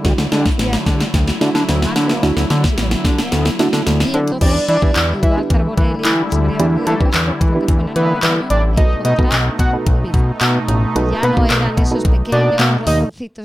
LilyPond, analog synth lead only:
\new Staff \with { instrumentName = "Analog synth lead" } { \time 4/4 \key e \minor \tempo 4 = 110 r1 | r1 | d''8 d''8. r16 e''16 r2 r16 | r8 a'16 r4. r16 b'8 r8 d''16 r16 |
dis''8 dis''8. r16 fis''16 r2 r16 | r8 b'16 r4. r16 d''8 r8 dis''16 r16 | }